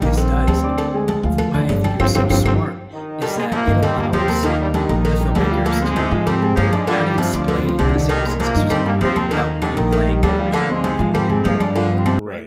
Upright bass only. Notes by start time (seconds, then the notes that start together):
0.02 A#1
0.47 D2
1.23 D2
1.69 G1
2.00 G1
2.15 G1
2.30 G1
2.45 G1
3.67 G2
4.13 D#2
4.89 A#1
5.35 D2
6.11 G#2
6.57 G2
7.33 D2
7.79 C2
8.55 G2
9.01 D#2
9.77 A#1
10.22 D2
10.99 G#2
11.45 G2